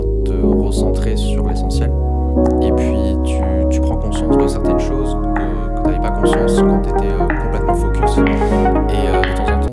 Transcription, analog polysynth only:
X:1
M:4/4
L:1/16
Q:"Swing 16ths" 1/4=124
K:Abmix
V:1 name="Analog polysynth"
z3 [A,DGB] z2 [A,DGB] z8 z | z3 [_CEGd]3 [CEG_c] z8 z | z3 [DFAe] z2 [DFAe] z8 z | z3 [=G,EFB]3 [G,EF=G] z8 z |
z3 [A,DGB] z2 [A,DGB] z8 z |]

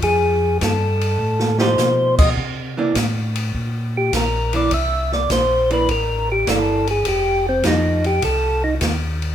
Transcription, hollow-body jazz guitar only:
X:1
M:4/4
L:1/8
Q:"Swing" 1/4=102
K:Fmix
V:1 name="Hollow-body jazz guitar"
[F,A,EG] z4 [F,A,EG]3 | z [=E,B,D] z4 z [E,B,D] | z3 [=E,B,D] z2 [E,B,D] z | z2 [F,A,EG] z4 z |]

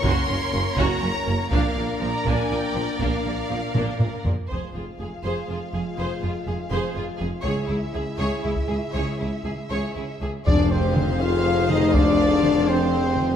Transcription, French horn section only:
X:1
M:6/8
L:1/8
Q:3/8=81
K:Fdor
V:1 name="French horn section"
[B,_D]6 | [B,D]6- | [B,D]4- [B,D] z | [A,F]6- |
[A,F]6 | [A,_F]6- | [A,_F]4- [A,F] z | D C2 F2 E |
D3 C3 |]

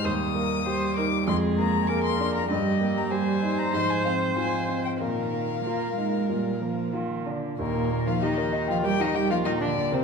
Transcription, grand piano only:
X:1
M:4/4
L:1/16
Q:1/4=97
K:Eb
V:1 name="Grand piano"
E,,2 B,2 G2 E2 F,,2 B,2 A2 D2 | G,,2 B,2 G2 E2 A,,2 C2 F2 C2 | B,,2 B,2 F2 E2 B,,2 B,2 F2 D2 | E,, B,, B, E G B e g B G E B, B,, B, B,, B, |]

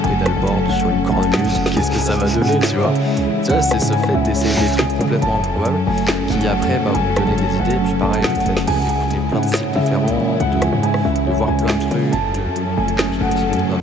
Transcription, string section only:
X:1
M:4/4
L:1/8
Q:1/4=139
K:C#m
V:1 name="String section"
[F,CA]8 | [C,G,E]8- | [C,G,E]8 | [F,CA]8- |
[F,CA]8 | [C,G,E]8- | [C,G,E]8 | [F,CA]8 |]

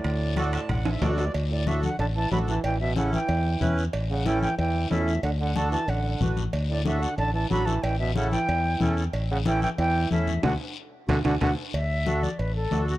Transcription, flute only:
X:1
M:4/4
L:1/8
Q:1/4=185
K:D
V:1 name="Flute"
d6 z2 | z d e f a a b a | g e f g4 z | z f g g g2 e2 |
f f a a f3 z | z d e f a a b a | g e f g4 z | z f g g g2 e2 |
f z3 f f f z | e3 d B A2 F |]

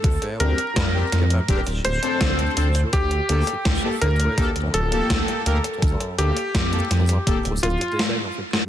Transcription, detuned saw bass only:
X:1
M:4/4
L:1/16
Q:1/4=83
K:Gdor
V:1 name="Detuned saw bass" clef=bass
D,, z D,, z F,, z F,, z D,,, D,,, D,,, z D,, z D,, z | D,, z D,, z D,, z D,, z D,, D,, D,,, z D,, z D,, z | D,, z D,, z F,, z F,, z D,,, D,,, D,,, z4 z |]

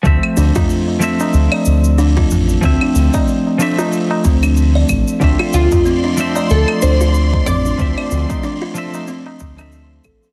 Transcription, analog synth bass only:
X:1
M:4/4
L:1/8
Q:"Swing 16ths" 1/4=93
K:Dm
V:1 name="Analog synth bass" clef=bass
D,, D,, z2 D,, D,,2 A,,, | D,, D,, z3 D,,2 A,,, | D,, D,, z2 D,, D,,2 A,,, | D,, D,, z3 D,,2 A,,, |]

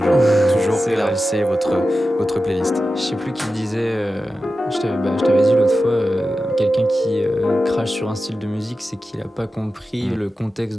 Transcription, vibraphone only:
X:1
M:4/4
L:1/16
Q:"Swing 16ths" 1/4=93
K:Ebdor
V:1 name="Vibraphone"
c3 B3 d2 c3 B4- B | z16 | c3 B3 d2 c3 B4- B | z16 |]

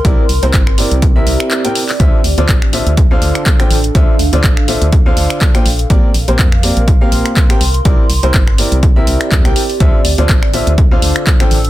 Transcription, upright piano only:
X:1
M:4/4
L:1/16
Q:"Swing 16ths" 1/4=123
K:Dm
V:1 name="Upright piano"
[C,CEBd] z2 [C,CEBc] z2 [C,CEBd] z2 [C,CEBe]4 [C,CEBg] z2 | [D,DFce] z2 [D,DFcd] z2 [D,DFce] z2 [D,DFcf]4 [D,DFcg] z2 | [D,DFce] z2 [D,DFcd] z2 [D,DFce] z2 [D,DFcf]4 [B,,DFcg] z2 | [B,,CGBd] z2 [B,,CGBc] z2 [B,,CGBd] z2 [B,,CGBf]4 [C,CGBg] z2 |
[C,CEBd] z2 [C,CEBc] z2 [C,CEBd] z2 [C,CEBe]4 [C,CEBg] z2 | [D,DFce] z2 [D,DFcd] z2 [D,DFce] z2 [D,DFcf]4 [D,DFcg] z2 |]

